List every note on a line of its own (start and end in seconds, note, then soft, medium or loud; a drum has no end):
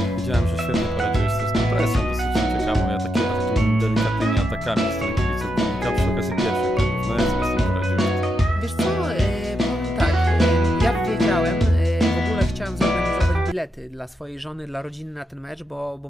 0.00 0.21 F#1 medium
0.00 0.32 F#2 medium
0.00 0.14 B4 medium
0.18 closed hi-hat medium
0.34 1.01 E2 medium
0.34 1.11 E2 medium
0.34 kick loud
0.34 closed hi-hat medium
0.58 0.99 E5 loud
0.58 closed hi-hat medium
0.74 1.13 E3 medium
0.74 1.13 G#3 medium
0.74 1.13 B3 medium
0.74 1.14 E4 medium
0.74 snare loud
0.74 closed hi-hat medium
0.99 1.15 F#5 loud
0.99 closed hi-hat medium
1.14 1.49 G#1 medium
1.14 1.92 B2 medium
1.14 1.39 E5 loud
1.14 kick loud
1.14 closed hi-hat medium
1.39 1.81 E5 loud
1.39 closed hi-hat medium
1.54 1.89 A1 medium
1.54 1.78 E3 medium
1.54 1.78 G#3 medium
1.54 1.79 B3 medium
1.54 1.78 E4 medium
1.54 snare loud
1.54 closed hi-hat medium
1.79 1.95 B3 soft
1.79 1.94 E4 medium
1.79 1.94 C#5 medium
1.79 closed hi-hat medium
1.94 2.62 B1 medium
1.94 2.72 B2 medium
1.94 2.18 D#5 medium
1.94 kick loud
1.94 closed hi-hat medium
2.19 3.19 F#5 medium
2.19 closed hi-hat medium
2.34 2.58 F#3 medium
2.34 2.58 B3 medium
2.34 2.59 D#4 medium
2.34 2.58 F#4 medium
2.34 snare loud
2.34 closed hi-hat medium
2.59 2.75 D#4 soft
2.59 2.75 F#4 medium
2.59 closed hi-hat medium
2.75 3.53 F#2 medium
2.75 3.43 F#2 medium
2.75 kick loud
2.75 closed hi-hat medium
3.00 closed hi-hat medium
3.15 3.54 F#3 soft
3.15 3.55 B3 medium
3.15 3.55 D#4 medium
3.15 3.55 F#4 medium
3.15 3.57 B4 medium
3.15 snare loud
3.15 closed hi-hat medium
3.40 closed hi-hat medium
3.56 4.24 A1 medium
3.56 4.34 A2 medium
3.56 3.96 C#5 medium
3.56 kick loud
3.56 closed hi-hat medium
3.80 closed hi-hat medium
3.96 4.20 E3 medium
3.96 4.20 A3 medium
3.96 4.21 C#4 medium
3.96 4.19 E4 medium
3.96 4.22 B4 medium
3.96 snare loud
3.96 closed hi-hat medium
4.20 4.37 C#4 soft
4.20 4.36 E4 medium
4.20 4.74 E5 medium
4.20 closed hi-hat medium
4.37 5.04 E1 medium
4.37 5.14 E2 medium
4.37 kick loud
4.37 closed hi-hat medium
4.61 closed hi-hat medium
4.76 5.15 E3 medium
4.76 5.15 A3 medium
4.76 5.16 C#4 medium
4.76 5.16 E4 medium
4.76 5.02 E5 medium
4.76 snare loud
4.76 closed hi-hat medium
5.02 5.17 C#5 medium
5.02 closed hi-hat soft
5.17 5.85 B1 medium
5.17 5.95 B2 medium
5.17 5.40 C#5 medium
5.17 kick loud
5.17 closed hi-hat medium
5.41 5.79 B4 medium
5.41 closed hi-hat medium
5.57 5.96 F#3 medium
5.57 5.96 B3 medium
5.57 5.97 D#4 medium
5.57 5.97 F#4 medium
5.57 snare loud
5.57 closed hi-hat medium
5.82 6.31 G#4 medium
5.82 closed hi-hat medium
5.98 6.75 F#2 medium
5.98 6.65 F#2 medium
5.98 kick loud
5.98 closed hi-hat medium
6.22 closed hi-hat medium
6.32 6.38 A#4 medium
6.38 6.77 F#3 medium
6.38 6.77 B3 medium
6.38 6.77 D#4 medium
6.38 6.77 F#4 medium
6.38 6.76 B4 medium
6.38 snare loud
6.38 closed hi-hat medium
6.63 closed hi-hat medium
6.77 7.46 B1 medium
6.77 7.56 B2 medium
6.77 7.18 C#5 medium
6.77 kick loud
6.77 closed hi-hat medium
7.03 closed hi-hat medium
7.19 7.57 F#3 soft
7.19 7.57 B3 medium
7.19 7.58 D#4 medium
7.19 7.58 F#4 medium
7.19 7.44 B4 medium
7.19 snare loud
7.19 closed hi-hat medium
7.42 7.59 D#5 medium
7.42 closed hi-hat medium
7.57 8.36 F#2 medium
7.57 8.26 F#2 medium
7.57 7.81 B4 medium
7.57 kick loud
7.57 closed hi-hat medium
7.82 7.99 B4 medium
7.82 closed hi-hat medium
7.98 8.38 F#3 medium
7.98 8.38 B3 medium
7.98 8.39 D#4 medium
7.98 8.39 F#4 medium
7.98 8.21 C#5 medium
7.98 snare loud
7.98 closed hi-hat medium
8.23 8.40 D#5 medium
8.23 closed hi-hat medium
8.39 9.16 E2 medium
8.39 9.06 E2 medium
8.39 9.17 E5 medium
8.39 kick loud
8.39 closed hi-hat medium
8.63 closed hi-hat soft
8.79 9.18 E3 medium
8.79 9.18 G#3 medium
8.79 9.18 B3 medium
8.79 9.19 E4 medium
8.79 snare loud
8.79 closed hi-hat medium
9.03 closed hi-hat medium
9.17 9.87 B1 medium
9.17 9.97 B2 medium
9.17 9.57 D#5 medium
9.17 kick loud
9.17 closed hi-hat medium
9.44 closed hi-hat medium
9.59 9.98 E3 medium
9.59 9.99 G#3 medium
9.59 9.99 B3 medium
9.59 9.99 E4 medium
9.59 snare loud
9.59 closed hi-hat medium
9.84 closed hi-hat medium
10.00 10.77 E2 medium
10.00 10.67 E2 medium
10.00 10.13 E4 medium
10.00 kick loud
10.00 crash medium
10.14 10.26 F#4 medium
10.24 10.40 G#4 medium
10.24 closed hi-hat medium
10.40 10.79 E3 medium
10.40 10.79 G#3 medium
10.40 10.79 B3 medium
10.40 10.79 E4 medium
10.40 10.80 B4 loud
10.40 snare loud
10.40 closed hi-hat medium
10.64 closed hi-hat medium
10.80 11.48 B1 medium
10.80 11.58 B2 medium
10.80 10.94 G#4 medium
10.80 kick loud
10.80 closed hi-hat medium
10.95 11.07 F#4 medium
11.04 11.46 E4 medium
11.04 closed hi-hat medium
11.20 11.59 E3 medium
11.20 11.59 G#3 medium
11.20 11.59 B3 medium
11.20 11.60 E4 medium
11.20 snare loud
11.20 closed hi-hat medium
11.45 closed hi-hat medium
11.61 12.38 E2 medium
11.61 12.28 E2 medium
11.61 kick loud
11.61 closed hi-hat medium
11.85 closed hi-hat medium
12.01 12.39 E3 medium
12.01 12.40 G#3 medium
12.01 12.40 B3 medium
12.01 12.40 E4 medium
12.01 snare loud
12.01 closed hi-hat medium
12.26 closed hi-hat medium
12.41 13.08 B1 medium
12.41 13.19 B2 medium
12.41 kick loud
12.41 closed hi-hat medium
12.65 closed hi-hat medium
12.80 13.20 E3 medium
12.80 13.20 G#3 medium
12.80 13.20 B3 medium
12.80 13.21 E4 loud
12.80 13.20 D5 medium
12.80 snare loud
12.80 closed hi-hat medium
13.05 closed hi-hat medium
13.20 13.52 E2 medium
13.20 13.34 B4 medium
13.20 kick loud
13.20 closed hi-hat medium
13.35 13.48 G4 medium
13.46 13.52 E4 medium
13.46 closed hi-hat medium